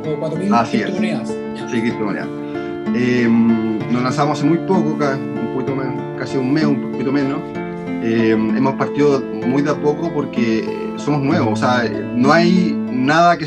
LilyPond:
\new Staff \with { instrumentName = "Steel-string acoustic guitar" } { \time 6/8 \key d \minor \tempo 4. = 64 d8 d'8 f'8 a8 a'8 f'8 | d8 d'8 f'8 a8 a'8 f'8 | d8 d'8 f'8 a8 a'8 f'8 | d8 d'8 f'8 a8 a'8 f'8 |
f8 c'8 e'8 a8 a'8 e'8 | f8 c'8 e'8 a8 a'8 e'8 | a,8 d'8 e'8 a8 a'8 e'8 | }